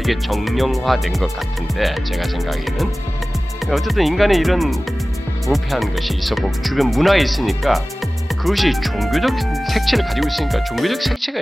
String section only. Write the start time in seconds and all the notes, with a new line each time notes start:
0.04 D3 A#3 A4
2.25 A3 F4
4.45 C3 A#3 E4
6.65 G#3 G4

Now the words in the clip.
이게 정령화된 것 같은데 제가 생각하기에는. 어쨌든 인간의 이런 부패한 것이 있었고 주변 문화에 있으니까 그것이 종교적 색채를 가지고 있으니까 종교적 색채가